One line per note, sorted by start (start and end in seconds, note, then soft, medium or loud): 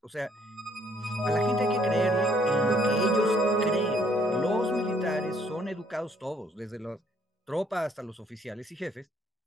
0.15 6.71 A2 medium
0.15 6.73 D#6 medium
0.63 6.71 B4 medium
0.73 3.44 G#3 medium
1.05 4.75 C#5 medium
1.18 3.27 D#5 medium
1.24 1.80 G#4 medium
1.24 3.29 F#5 soft
1.29 3.32 G#5 soft
1.65 6.72 D#5 medium
1.78 2.35 C#5 medium
2.33 3.16 B4 medium
3.15 3.41 A4 medium
3.41 3.97 G#4 medium
3.70 6.71 F#3 medium
3.96 6.15 F#4 medium
5.81 7.22 C#5 medium